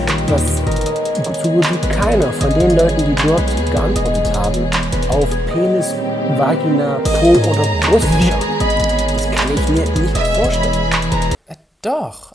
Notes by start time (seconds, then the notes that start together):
Already playing: A#1 A#2 D#3 G3 G4 G#4 B4 C#5 D#5
0.08 D#3, clap, closed hi-hat
0.18 closed hi-hat
0.28 D#2 D#4 B4, closed hi-hat
0.38 closed hi-hat
0.47 D#3, closed hi-hat
0.57 closed hi-hat
0.67 G1 A#4 D#5, closed hi-hat
0.71 closed hi-hat
0.76 closed hi-hat
0.81 closed hi-hat
0.86 D#3 G#3 B3 G#4 D#5, closed hi-hat
0.96 closed hi-hat
1.05 closed hi-hat
1.15 C#5, closed hi-hat
1.24 closed hi-hat
1.34 closed hi-hat
1.44 closed hi-hat
1.63 clap, closed hi-hat
1.73 closed hi-hat
1.83 G#1 B4, closed hi-hat
1.93 closed hi-hat
2.02 G#1, closed hi-hat
2.12 closed hi-hat
2.22 G#4, closed hi-hat
2.41 G#1 D#5, closed hi-hat
2.51 closed hi-hat
2.60 G#1, closed hi-hat
2.70 C#5, closed hi-hat
2.79 closed hi-hat
2.89 closed hi-hat
2.99 closed hi-hat
3.18 clap, closed hi-hat
3.28 closed hi-hat
3.38 B1 B4, closed hi-hat
3.48 closed hi-hat
3.57 D#2, closed hi-hat
3.67 closed hi-hat
3.76 G#1 G#4, closed hi-hat
3.96 E1 E3 D#5, closed hi-hat
4.06 closed hi-hat
4.15 closed hi-hat
4.25 E1 C#5, closed hi-hat
4.34 closed hi-hat
4.44 closed hi-hat
4.54 closed hi-hat
4.73 clap, closed hi-hat
4.83 closed hi-hat
4.92 E1 B4, closed hi-hat
5.03 closed hi-hat
5.12 E1, closed hi-hat
5.21 closed hi-hat
5.31 G#4, closed hi-hat
5.51 A#2 D#3 G3 G4 D#5, swell
5.79 C#5
6.47 B4
6.86 A#4
7.05 G#1 D#3 G#3 B3 G#4 D#5, closed hi-hat, crash
7.15 closed hi-hat
7.25 A#1, closed hi-hat
7.34 G#2 C#5, closed hi-hat
7.44 A#5, closed hi-hat
7.54 closed hi-hat
7.64 closed hi-hat
7.73 D#2
7.83 clap, closed hi-hat
7.93 closed hi-hat
8.02 G#1 B4 G#5, closed hi-hat
8.12 closed hi-hat
8.21 G#1, closed hi-hat
8.31 closed hi-hat
8.41 G#4 A#5, closed hi-hat
8.60 G#1 D#5 B5, closed hi-hat
8.70 closed hi-hat
8.80 G#1, closed hi-hat
8.89 C#5, closed hi-hat
8.99 closed hi-hat
9.08 closed hi-hat
9.18 closed hi-hat
9.38 clap, closed hi-hat
9.47 closed hi-hat
9.57 B1 B4, closed hi-hat
9.67 closed hi-hat
9.76 D#2, closed hi-hat
9.86 closed hi-hat
9.95 G#1 G#4, closed hi-hat
10.15 E1 E3 G#4 D#5 E5, closed hi-hat
10.25 closed hi-hat
10.34 closed hi-hat
10.44 E1 C#5, closed hi-hat
10.54 B5, closed hi-hat
10.63 closed hi-hat
10.73 closed hi-hat
10.92 clap, closed hi-hat
11.02 closed hi-hat
11.11 E1 B4 A#5, closed hi-hat
11.22 closed hi-hat
11.31 E1, closed hi-hat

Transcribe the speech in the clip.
dass so gut wie keiner von den Leuten, die dort geantwortet haben, auf Penis, Vagina, Po oder Brüste schauen. Das kann ich mir nicht vorstellen. Ja, doch.